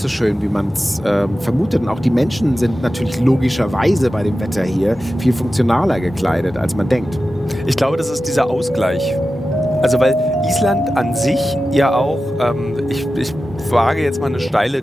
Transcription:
0.50 2.09 G#2 soft
0.91 1.56 B3 soft
1.32 1.97 B4 soft
1.73 2.38 B3 soft
2.13 2.78 D#3 soft
2.53 3.18 B3 soft
2.94 3.58 B4 medium
3.34 3.74 B3 soft
3.74 5.32 G#2 medium
4.15 4.79 A#3 soft
4.54 5.20 A#4 soft
4.96 5.62 A#3 medium
5.36 7.01 G#2 medium
5.77 6.45 F#3 soft
6.19 6.88 A#4 soft
6.62 7.05 A#3 soft
7.05 8.66 G#2 soft
7.05 7.12 G#4 medium
7.12 7.20 G#4 soft
7.20 7.28 G#4 soft
7.28 7.35 G#4 soft
7.35 7.43 G#4 medium
7.43 8.12 B3 soft
7.43 7.50 G#4 soft
7.50 7.57 G#4 soft
7.57 7.65 G#4 soft
7.65 7.72 G#4 soft
7.72 7.79 G#4 soft
7.79 7.84 G#4 medium
7.87 8.53 D#3 soft
7.87 7.94 B4 medium
7.94 8.01 B4 soft
8.01 8.09 B4 soft
8.09 8.15 B4 soft
8.15 8.23 B4 soft
8.23 8.29 B4 soft
8.29 8.94 B3 soft
8.29 8.36 B4 soft
8.36 8.43 B4 soft
8.43 8.51 B4 soft
8.51 8.58 B4 soft
8.58 8.64 B4 medium
8.64 8.66 B4 soft
8.70 9.36 D#3 soft
8.70 8.77 C#5 medium
8.77 8.83 C#5 soft
8.83 8.90 C#5 medium
8.90 8.96 C#5 soft
8.96 9.03 C#5 medium
9.03 9.09 C#5 soft
9.09 9.76 B3 soft
9.09 9.16 C#5 medium
9.16 9.23 C#5 soft
9.23 9.29 C#5 medium
9.29 9.35 C#5 soft
9.35 9.42 C#5 soft
9.42 9.49 C#5 soft
9.52 10.17 D#3 soft
9.52 9.58 D#5 medium
9.58 9.64 D#5 medium
9.64 9.71 D#5 medium
9.71 9.77 D#5 medium
9.77 9.83 D#5 medium
9.83 9.91 D#5 medium
9.91 10.34 B3 soft
9.91 9.98 D#5 medium
9.98 10.06 D#5 medium
10.06 10.13 D#5 medium
10.13 10.19 D#5 medium
10.19 10.26 D#5 medium
10.26 10.30 D#5 medium
10.34 11.92 G#2 medium
10.34 10.40 F5 medium
10.40 10.46 F5 medium
10.46 10.52 F5 medium
10.52 10.58 F5 medium
10.58 10.65 F5 medium
10.65 10.71 F5 medium
10.71 11.39 C#4 soft
10.71 10.78 F5 medium
10.78 10.84 F5 medium
10.84 10.91 F5 medium
10.91 10.97 F5 medium
10.97 11.04 F5 medium
11.04 11.12 F5 medium
11.15 11.80 D#3 soft
11.15 11.22 C#5 medium
11.22 11.29 C#5 medium
11.29 11.36 C#5 medium
11.36 11.43 C#5 medium
11.43 11.51 C#5 medium
11.51 11.58 C#5 medium
11.55 12.20 C#4 soft
11.55 11.65 C#5 medium
11.65 11.73 C#5 medium
11.73 11.80 C#5 medium
11.80 11.88 C#5 medium
11.88 11.93 C#5 medium
11.96 13.54 G#2 soft
11.96 12.04 G#4 medium
12.04 12.13 G#4 medium
12.13 12.21 G#4 medium
12.21 12.28 G#4 medium
12.28 12.36 G#4 medium
12.36 13.01 D#3 soft
12.36 12.43 G#4 medium
12.43 12.50 G#4 medium
12.50 12.58 G#4 medium
12.58 12.66 G#4 medium
12.66 12.74 G#4 medium
12.74 13.42 C#4 soft
12.74 12.81 G#4 medium
12.81 12.90 G#4 medium
12.90 12.97 G#4 medium
12.97 13.05 G#4 medium
13.05 13.13 G#4 medium
13.18 13.58 D#3 soft
13.58 14.48 F#2 medium
13.58 13.65 G#4 medium
13.65 13.73 G#4 medium
13.73 13.80 G#4 medium
13.80 13.88 G#4 medium
13.88 13.95 G#4 medium
13.95 14.48 B3 soft
13.95 14.02 G#4 medium
14.02 14.10 G#4 medium
14.10 14.16 G#4 medium
14.16 14.23 G#4 medium
14.23 14.31 G#4 medium
14.31 14.36 G#4 medium
14.39 14.48 C#3 soft
14.39 14.48 B4 medium

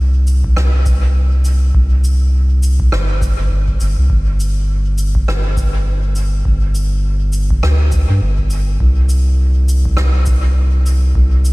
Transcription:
0.00 0.54 C2 loud
0.27 cabasa medium
0.44 kick loud
0.57 1.72 C2 medium
0.57 cross-stick medium
0.86 kick loud
0.86 cabasa medium
1.45 cabasa medium
1.75 2.90 C2 loud
1.75 kick loud
2.04 cabasa medium
2.63 cabasa medium
2.80 kick loud
2.92 3.35 G1 medium
2.92 cross-stick medium
3.22 kick loud
3.22 cabasa medium
3.38 3.50 G1 medium
3.51 3.77 G1 medium
3.68 kick medium
3.81 3.95 G1 medium
3.81 cabasa medium
3.98 4.08 C2 medium
4.10 5.25 G1 loud
4.10 kick loud
4.40 cabasa medium
4.98 cabasa medium
5.15 kick loud
5.28 6.43 G1 medium
5.28 cross-stick medium
5.57 kick loud
5.57 cabasa medium
6.16 cabasa medium
6.45 7.60 G1 loud
6.45 kick loud
6.75 cabasa medium
7.33 cabasa medium
7.51 kick loud
7.63 8.06 D2 medium
7.63 cross-stick loud
7.92 kick loud
7.92 cabasa medium
8.09 8.21 G2 medium
8.22 8.78 G1 loud
8.39 kick medium
8.50 cabasa medium
8.80 9.96 C2 loud
8.80 kick loud
9.09 cabasa medium
9.69 cabasa medium
9.85 kick loud
9.97 11.13 C2 medium
9.97 cross-stick medium
10.26 kick loud
10.26 cabasa medium
10.86 cabasa medium
11.15 11.53 C2 loud
11.15 kick loud
11.45 cabasa medium

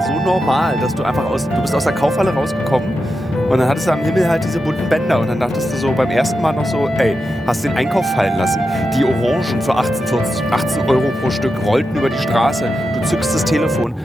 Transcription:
0.00 3.32 D3 medium
0.00 3.31 A3 medium
0.00 0.21 D5 medium
0.00 1.12 F5 medium
0.00 1.40 G5 medium
0.00 0.58 A5 medium
0.00 0.41 B5 medium
0.05 0.57 A5 medium
0.05 frame drum medium
0.24 frame drum soft
0.41 1.18 B5 medium
0.41 frame drum medium
0.58 0.88 A5 medium
0.58 2.03 A5 medium
0.58 frame drum soft
0.78 frame drum medium
0.96 1.86 D5 medium
1.12 2.06 C5 medium
1.12 1.31 C5 medium
1.12 frame drum medium
1.33 frame drum soft
1.50 1.74 F5 medium
1.50 1.68 F5 medium
1.50 frame drum medium
1.68 3.41 E5 medium
1.68 1.88 E5 medium
1.68 frame drum soft
1.87 2.23 D5 medium
1.87 2.04 D5 medium
1.87 frame drum medium
2.05 2.22 C5 medium
2.05 4.04 C5 medium
2.23 2.92 D5 medium
2.23 4.08 D5 medium
2.23 frame drum medium
2.43 frame drum soft
2.60 frame drum medium
2.78 frame drum soft
2.96 frame drum medium
3.15 frame drum soft
3.31 7.66 D3 medium
3.31 7.67 A3 medium
3.31 3.55 B4 medium
3.31 frame drum medium
3.50 3.70 C5 medium
3.50 frame drum soft
3.69 3.90 D5 medium
3.69 frame drum medium
3.88 4.44 E5 medium
3.88 frame drum soft
4.05 frame drum medium
4.41 4.95 D5 medium
4.41 frame drum medium
4.60 frame drum soft
4.79 frame drum medium
4.96 5.34 C5 medium
4.96 frame drum soft
5.14 frame drum medium
5.50 5.68 C5 medium
5.50 frame drum medium
5.68 5.89 D5 medium
5.68 frame drum soft
5.87 6.06 E5 medium
5.87 frame drum loud
6.04 6.58 F5 medium
6.04 frame drum soft
6.24 frame drum medium
6.59 7.13 E5 medium
6.59 frame drum medium
6.78 frame drum soft
6.96 frame drum loud
7.12 7.53 D5 loud
7.66 11.97 D3 medium
7.66 11.97 A3 medium
7.66 7.83 E5 medium
7.66 7.91 E5 medium
7.66 frame drum medium
7.84 8.03 F5 loud
7.84 8.19 F5 medium
7.84 frame drum soft
8.01 8.38 G5 medium
8.01 8.23 G5 medium
8.19 8.78 F5 medium
8.19 8.41 F5 medium
8.19 frame drum soft
8.38 9.94 G5 medium
8.38 8.57 G5 loud
8.38 frame drum medium
8.57 8.67 F5 loud
8.68 9.06 E5 medium
8.68 8.76 F5 medium
8.74 9.22 E5 medium
8.74 frame drum medium
8.93 frame drum soft
9.07 10.18 E5 medium
9.07 frame drum medium
9.22 9.30 E5 medium
9.27 9.45 D5 medium
9.27 9.58 D5 medium
9.27 frame drum soft
9.45 10.00 D5 medium
9.45 frame drum medium
9.82 9.99 C5 medium
9.82 11.80 C5 medium
9.82 frame drum medium
9.99 10.18 D5 medium
9.99 10.34 D5 medium
9.99 frame drum soft
10.17 10.35 E5 medium
10.17 10.71 E5 medium
10.17 frame drum loud
10.35 10.89 D5 medium
10.35 10.73 D5 loud
10.35 frame drum soft
10.54 frame drum loud
10.71 12.10 E5 medium
10.71 10.88 E5 medium
10.89 11.74 D5 medium
10.89 11.95 D5 medium
10.89 frame drum medium
11.25 frame drum loud
11.44 frame drum soft
11.61 frame drum medium
11.95 13.84 D3 medium
11.95 13.84 A3 medium
11.95 13.03 D5 medium
11.95 12.14 D5 loud
11.95 frame drum medium
12.11 12.38 E5 medium
12.11 12.32 E5 loud
12.11 frame drum soft
12.30 12.48 F5 loud
12.30 12.55 F5 medium
12.30 frame drum medium
12.49 13.03 E5 loud
12.49 13.84 E5 medium
12.49 frame drum soft
12.67 frame drum medium
12.84 frame drum soft
13.02 13.09 D5 loud
13.02 13.12 D5 medium
13.02 frame drum medium
13.07 13.14 E5 medium
13.13 13.84 D5 medium
13.13 13.23 D5 loud
13.21 13.45 C5 medium
13.21 13.39 C5 loud
13.21 frame drum soft
13.39 13.64 B4 medium
13.39 13.45 B4 medium
13.39 frame drum medium
13.55 13.84 C5 medium
13.55 13.77 C5 medium
13.55 frame drum soft
13.75 13.84 C5 medium
13.75 frame drum medium

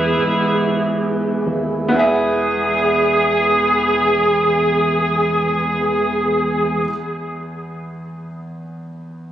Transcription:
0.00 0.13 E2 medium
0.00 0.56 E3 soft
0.00 1.89 G#3 soft
0.00 0.99 B3 medium
0.00 1.87 B3 medium
0.00 1.89 B3 soft
0.00 1.00 E4 medium
0.00 1.89 E4 medium
0.00 1.90 E4 soft
0.00 1.04 G#4 medium
0.00 1.89 G#4 medium
0.00 1.91 G#4 medium
0.00 1.92 E5 medium
0.17 1.43 G#2 medium
1.46 1.90 D#2 medium
1.88 6.80 B3 medium
1.88 6.84 E4 medium
1.93 6.84 E1 medium
1.93 6.86 E2 medium
1.93 6.86 E3 medium
1.93 6.86 G#3 medium
1.93 6.85 B3 medium
1.93 6.86 G#4 medium
1.93 6.88 G#4 medium
1.97 6.89 G#4 medium
1.97 6.91 E5 medium

